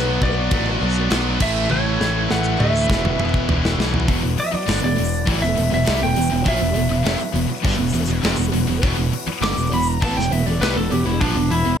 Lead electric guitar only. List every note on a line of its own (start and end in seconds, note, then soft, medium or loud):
0.00 0.24 B4 medium
0.23 1.37 D5 loud
1.42 1.70 E5 loud
1.71 2.31 C#5 loud
2.31 2.61 F#5 loud
2.60 3.74 E5 medium
4.40 4.55 E5 medium
4.55 4.82 D5 medium
4.84 5.41 D5 medium
5.42 5.71 E5 medium
5.74 6.01 E5 medium
6.03 6.45 G5 medium
6.48 8.21 E5 loud
9.43 9.72 D6 loud
9.74 9.88 B5 loud
9.88 10.02 A#5 medium
10.03 10.17 A5 medium
10.17 10.32 G5 loud
10.32 10.46 E5 medium
10.46 10.61 D5 medium
10.61 10.76 B4 medium
10.77 10.91 A4 medium
10.91 11.06 G4 medium
11.06 11.20 E4 medium
11.21 11.50 D4 medium
11.51 11.77 E4 medium